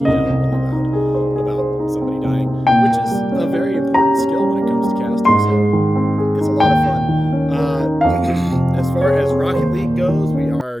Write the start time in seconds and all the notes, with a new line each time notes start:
0.05 C2 D#5
0.30 C3
0.52 C4
0.72 D#4
0.93 G#4
1.14 C5
1.36 G#4
1.58 C5
1.80 D#4
2.01 C4
2.25 C3
2.46 C4
2.67 A#2 G5
2.90 A#3
3.11 G3
3.32 C#4
3.53 G4
3.74 C#4
3.94 G4 A#5
4.18 C#4
4.40 G3
4.61 A#3
4.83 G3
5.06 A#3
5.25 G#2 C6
5.51 G#3
5.73 D#3
5.96 C4
6.18 G#4
6.41 D#4
6.60 D#2 G5
6.86 A#2
7.09 D#3
7.32 C#4
7.57 A#4
7.80 D#4
8.01 F2 F5
8.28 F3
8.52 C3
8.78 C4
9.01 G#4 C#5
9.30 C4
9.54 D#2 C5
9.81 A#2
10.08 D#3
10.34 C#4